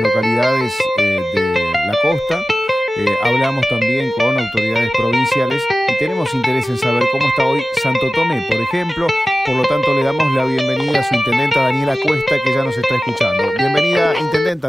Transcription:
0.05 0.23 C5 medium
0.23 0.43 A4 medium
0.43 0.61 C5 medium
0.61 0.80 A4 medium
0.80 0.98 C5 medium
0.98 1.18 D5 medium
1.18 1.37 C5 medium
1.37 1.56 A4 medium
1.56 1.74 C5 medium
1.75 1.93 F5 medium
1.93 2.12 D5 medium
2.12 2.31 C5 medium
2.31 2.49 D5 medium
2.50 2.69 A4 medium
2.69 2.88 C5 medium
2.88 3.07 A4 medium
3.07 3.25 C5 medium
3.25 3.44 A#4 medium
3.44 3.62 C5 medium
3.63 3.81 D5 medium
3.82 4.00 C5 medium
4.00 4.20 A#4 medium
4.20 4.38 D5 medium
4.38 4.57 F5 medium
4.57 4.75 C5 medium
4.76 4.94 A#4 medium
4.94 5.13 C5 medium
5.13 5.31 A#4 medium
5.32 5.51 C5 medium
5.51 5.70 A#4 medium
5.70 5.89 G4 medium
5.89 6.08 C5 medium
6.08 6.26 A4 medium
6.26 6.44 A#4 medium
6.44 6.63 A4 medium
6.63 6.82 G4 medium
6.83 7.01 A4 medium
7.01 7.20 C5 medium
7.21 7.39 C5 medium
7.40 7.59 A#4 medium
7.59 7.77 C5 medium
7.77 7.95 A#4 medium
7.95 8.13 C5 medium
8.14 8.33 A#4 medium
8.33 8.51 G4 medium
8.52 8.71 C5 medium
8.71 8.89 A4 medium
8.89 9.08 A#4 medium
9.09 9.27 A4 medium
9.27 9.45 G4 medium
9.45 9.64 A4 medium
9.64 9.82 C5 medium
9.83 10.02 C5 medium
10.02 10.20 A#4 medium
10.20 10.40 C5 medium
10.40 10.59 A#4 medium
10.59 10.76 D5 medium
10.76 10.96 A#4 medium
10.95 11.14 G4 medium
11.14 11.32 D5 medium
11.32 11.51 A4 medium
11.51 11.70 A#4 medium
11.70 11.89 A4 medium
11.89 12.08 G4 medium
12.08 12.27 A4 medium
12.28 12.45 C5 medium
12.46 12.66 C5 medium
12.66 12.83 A#4 medium
12.84 13.02 C5 medium
13.02 13.21 A#4 medium
13.21 13.40 D5 medium
13.39 13.58 A#4 medium
13.59 13.78 G4 medium
13.77 13.96 D5 medium
13.97 14.15 A4 medium
14.15 14.34 A#4 medium
14.34 14.49 A4 medium

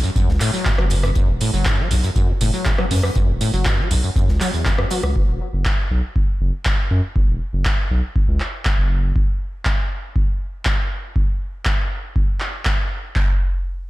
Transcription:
0.03 0.10 F#2 medium
0.03 tambourine soft
0.16 0.30 F#2 loud
0.16 kick loud
0.16 closed hi-hat medium
0.16 tambourine soft
0.28 0.39 C#2 loud
0.28 0.32 E2 medium
0.28 snare medium
0.40 0.51 A2 loud
0.40 clap medium
0.40 closed hi-hat medium
0.40 open hi-hat loud
0.40 tambourine medium
0.53 0.67 F#3 medium
0.53 snare soft
0.53 tambourine soft
0.65 0.73 F#2 medium
0.65 kick loud
0.65 snare loud
0.65 clap loud
0.65 closed hi-hat medium
0.65 tambourine soft
0.78 1.12 F#1 medium
0.78 0.85 F#3 loud
0.78 cross-stick medium
0.90 0.95 F#2 medium
0.90 closed hi-hat medium
0.90 open hi-hat loud
0.90 tambourine medium
1.03 1.10 F#2 medium
1.03 cross-stick medium
1.03 closed hi-hat soft
1.03 tambourine soft
1.15 1.26 F#1 loud
1.15 1.30 F#2 loud
1.15 kick loud
1.15 closed hi-hat medium
1.15 tambourine soft
1.28 1.39 E1 loud
1.28 1.32 E2 medium
1.41 1.51 A2 loud
1.41 closed hi-hat medium
1.41 open hi-hat loud
1.41 tambourine medium
1.53 1.64 F#1 medium
1.53 1.67 F#3 medium
1.53 snare soft
1.53 tambourine soft
1.65 1.80 F#2 medium
1.65 kick loud
1.65 snare loud
1.65 clap loud
1.65 closed hi-hat medium
1.65 tambourine soft
1.78 1.89 F#3 medium
1.91 2.01 B1 loud
1.91 1.95 F#2 medium
1.91 closed hi-hat medium
1.91 open hi-hat loud
1.91 tambourine medium
2.03 2.10 F#2 medium
2.03 closed hi-hat soft
2.03 tambourine soft
2.16 2.30 F#2 loud
2.16 kick loud
2.16 closed hi-hat medium
2.16 tambourine soft
2.29 2.33 E2 medium
2.41 2.51 F#1 medium
2.41 2.51 A2 loud
2.41 closed hi-hat medium
2.41 open hi-hat loud
2.41 tambourine medium
2.53 2.67 F#3 medium
2.53 snare soft
2.53 tambourine soft
2.65 2.73 F#2 medium
2.65 kick loud
2.65 snare loud
2.65 clap loud
2.65 closed hi-hat medium
2.65 tambourine soft
2.78 2.85 F#3 loud
2.78 cross-stick medium
2.91 3.01 F#2 medium
2.91 2.95 F#2 medium
2.91 open hi-hat loud
2.91 open hi-hat medium
2.91 tambourine medium
3.03 3.10 F#2 medium
3.03 cross-stick medium
3.03 tambourine soft
3.15 3.26 F#1 medium
3.15 3.30 F#2 loud
3.15 kick loud
3.15 closed hi-hat medium
3.15 tambourine soft
3.28 3.39 E1 medium
3.28 3.32 E2 medium
3.41 3.51 A2 loud
3.41 closed hi-hat medium
3.41 open hi-hat loud
3.41 tambourine medium
3.53 3.64 F#1 medium
3.53 3.67 F#3 medium
3.53 tambourine soft
3.65 3.80 F#2 medium
3.65 kick loud
3.65 snare loud
3.65 clap loud
3.65 closed hi-hat medium
3.65 tambourine soft
3.78 3.89 F#3 medium
3.91 4.01 B1 loud
3.91 3.95 F#2 medium
3.91 closed hi-hat medium
3.91 open hi-hat loud
3.91 tambourine medium
4.03 4.10 F#2 medium
4.03 tambourine soft
4.16 4.30 F#2 loud
4.16 kick loud
4.16 closed hi-hat medium
4.16 tambourine soft
4.28 4.39 C#2 medium
4.28 4.32 E2 medium
4.28 snare medium
4.40 4.51 F#3 loud
4.40 clap medium
4.40 closed hi-hat medium
4.40 open hi-hat loud
4.40 tambourine medium
4.53 4.67 E2 medium
4.53 snare soft
4.53 tambourine soft
4.65 4.73 F#2 medium
4.65 kick loud
4.65 snare loud
4.65 clap loud
4.65 closed hi-hat medium
4.65 tambourine soft
4.78 4.85 F#2 medium
4.78 cross-stick medium
4.91 5.01 F#3 loud
4.91 closed hi-hat medium
4.91 open hi-hat loud
4.91 tambourine medium
5.03 5.14 C#2 loud
5.03 5.10 F#3 medium
5.03 cross-stick medium
5.03 closed hi-hat soft
5.03 tambourine soft
5.16 5.26 F#1 medium
5.16 kick loud
5.28 5.39 E1 medium
5.53 5.64 F#1 medium
5.65 kick loud
5.65 clap loud
5.91 6.01 B1 medium
6.16 kick loud
6.41 6.51 F#1 medium
6.65 kick loud
6.65 clap loud
6.91 7.01 F#2 medium
7.16 7.26 F#1 medium
7.16 kick loud
7.28 7.39 E1 loud
7.53 7.64 F#1 medium
7.65 kick loud
7.65 clap loud
7.91 8.01 B1 loud
8.16 kick loud
8.28 8.39 C#2 medium
8.40 clap medium
8.65 kick loud
8.65 clap loud
8.78 9.12 F#1 medium
9.16 kick loud
9.65 kick loud
9.65 clap loud
10.16 kick loud
10.65 kick loud
10.65 clap loud
11.16 kick loud
11.65 kick loud
11.65 clap loud
12.16 kick loud
12.40 clap medium
12.65 kick loud
12.65 clap loud
13.16 kick loud
13.16 clap medium

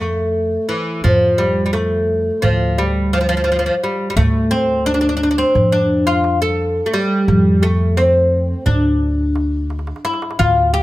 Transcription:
0.00 0.56 F2 medium
0.00 0.71 A3 medium
0.00 darbuka tek medium
0.69 1.03 E3 medium
0.69 darbuka ka soft
1.04 2.29 F2 medium
1.04 1.40 F3 medium
1.04 darbuka dum medium
1.38 1.65 G3 medium
1.38 darbuka tek medium
1.66 1.73 G3 soft
1.73 2.45 A3 medium
1.73 darbuka tek medium
2.42 3.68 D2 medium
2.42 2.79 F3 medium
2.42 darbuka dum medium
2.78 3.10 G3 medium
3.13 3.20 F3 medium
3.13 darbuka tek medium
3.21 3.28 F3 medium
3.29 3.36 F3 medium
3.37 3.43 F3 soft
3.44 3.50 F3 medium
3.52 3.58 F3 medium
3.59 3.65 F3 medium
3.66 3.74 F3 medium
3.83 4.09 G3 medium
3.83 darbuka ka soft
4.10 4.16 G3 medium
4.16 5.41 D2 medium
4.16 4.52 A3 medium
4.16 darbuka dum medium
4.51 4.86 C4 medium
4.51 darbuka tek medium
4.86 4.93 D4 medium
4.86 darbuka tek medium
4.94 5.00 D4 medium
5.01 5.08 D4 medium
5.09 5.16 D4 medium
5.17 5.22 D4 medium
5.23 5.30 D4 medium
5.31 5.38 D4 medium
5.38 5.72 C4 medium
5.55 6.79 F2 medium
5.55 darbuka dum medium
5.72 6.06 D4 medium
6.07 6.41 F4 medium
6.24 darbuka tek medium
6.42 6.88 A4 medium
6.86 6.93 A3 medium
6.93 7.65 G3 medium
6.93 darbuka ka soft
7.28 8.52 F2 medium
7.28 darbuka dum medium
7.62 7.97 A3 medium
7.62 darbuka tek medium
7.97 8.69 C4 medium
7.97 darbuka tek medium
8.66 9.91 D2 medium
8.66 10.04 D4 medium
8.66 darbuka dum medium
9.01 darbuka ka soft
9.36 darbuka tek medium
9.70 darbuka tek soft
9.79 darbuka ka medium
9.87 darbuka tek medium
9.96 darbuka ka medium
10.05 10.39 E4 medium
10.05 darbuka tek medium
10.14 darbuka ka medium
10.22 darbuka tek medium
10.31 darbuka ka medium
10.39 10.82 D2 medium
10.39 10.73 F4 medium
10.39 darbuka dum medium
10.74 10.82 G4 medium
10.74 darbuka tek medium

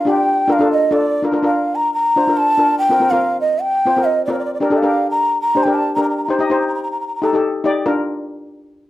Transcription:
0.00 0.11 F5 medium
0.05 0.31 D4 medium
0.05 0.32 F4 medium
0.05 0.32 G4 medium
0.10 0.54 G5 loud
0.48 0.55 D4 medium
0.48 0.55 F4 medium
0.48 0.56 A#4 medium
0.53 0.71 F5 medium
0.59 0.78 D4 medium
0.59 0.79 F4 medium
0.59 0.79 A4 medium
0.72 0.94 D#5 loud
0.91 1.10 D4 medium
0.91 1.10 F4 medium
0.91 1.11 A4 medium
0.91 1.22 D5 loud
1.23 1.29 D4 medium
1.23 1.29 F4 medium
1.23 1.30 A#4 medium
1.32 1.39 D4 medium
1.32 1.40 F4 medium
1.32 1.40 A#4 medium
1.43 1.88 D4 medium
1.43 1.88 F4 medium
1.43 1.88 A#4 medium
1.43 1.77 F5 medium
1.75 1.93 A#5 medium
1.94 2.38 A#5 loud
2.16 2.24 D4 medium
2.16 2.24 F4 medium
2.16 2.24 C5 medium
2.27 2.47 D4 medium
2.27 2.47 F4 medium
2.27 2.48 A#4 medium
2.37 2.78 A5 loud
2.57 2.78 D4 medium
2.57 2.78 F4 medium
2.57 2.78 A#4 medium
2.79 3.12 G5 loud
2.89 2.97 C4 medium
2.89 2.97 F4 medium
2.89 2.98 A#4 medium
3.00 3.08 C4 medium
3.00 3.08 F4 medium
3.00 3.09 A#4 medium
3.10 3.56 C4 medium
3.10 3.57 F4 medium
3.10 3.57 A#4 medium
3.10 3.40 F5 medium
3.41 3.63 D#5 medium
3.61 4.06 G5 medium
3.85 3.93 C4 medium
3.85 3.93 F4 medium
3.85 3.94 C5 medium
3.96 4.16 C4 medium
3.96 4.16 F4 medium
3.96 4.17 A#4 medium
4.04 4.25 D#5 medium
4.26 4.47 C4 medium
4.26 4.48 F4 medium
4.26 4.32 D5 medium
4.30 4.48 A#4 medium
4.30 4.38 D5 medium
4.39 4.45 D5 medium
4.45 4.53 D5 medium
4.54 4.60 D5 medium
4.60 4.67 D4 medium
4.60 4.67 G4 medium
4.60 4.68 A#4 medium
4.60 4.81 D5 medium
4.70 4.77 D4 medium
4.70 4.78 G4 medium
4.70 4.78 A4 medium
4.79 5.26 D4 medium
4.79 5.27 G4 medium
4.79 5.10 F5 medium
4.84 5.27 A#4 medium
5.11 5.41 A#5 loud
5.42 5.65 A#5 medium
5.55 5.62 D4 medium
5.55 5.62 G4 medium
5.55 5.63 C5 medium
5.63 5.85 D4 medium
5.63 5.85 G4 medium
5.63 5.76 G5 medium
5.67 5.86 A#4 medium
5.74 5.94 A5 medium
5.95 6.16 D4 medium
5.95 6.17 G4 medium
5.95 6.17 A#4 medium
5.95 6.03 A#5 medium
6.03 6.09 A#5 medium
6.09 6.17 A#5 medium
6.17 6.24 A#5 medium
6.24 6.30 A#5 medium
6.28 6.35 D#4 medium
6.28 6.36 G4 medium
6.28 6.36 C5 medium
6.28 6.37 A#5 medium
6.37 6.46 D#4 medium
6.37 6.46 G4 medium
6.37 6.47 D#5 medium
6.37 6.45 A#5 medium
6.46 6.52 A#5 medium
6.50 6.95 D#4 medium
6.50 6.95 G4 medium
6.50 6.95 C5 medium
6.50 6.59 A#5 medium
6.60 6.67 A#5 medium
6.68 6.74 A#5 medium
6.75 6.82 A#5 medium
6.83 6.91 A#5 medium
6.92 7.00 A#5 medium
7.01 7.07 A#5 medium
7.07 7.15 A#5 medium
7.15 7.23 A#5 medium
7.22 7.30 D#4 medium
7.22 7.30 G4 medium
7.22 7.31 A4 medium
7.22 7.31 A#5 medium
7.33 7.53 D#4 medium
7.33 7.54 G4 medium
7.33 7.54 A4 medium
7.64 7.84 D#4 medium
7.64 7.85 G4 medium
7.64 7.85 D5 medium
7.86 8.06 D4 medium
7.86 8.06 F4 medium
7.86 8.06 A#4 medium

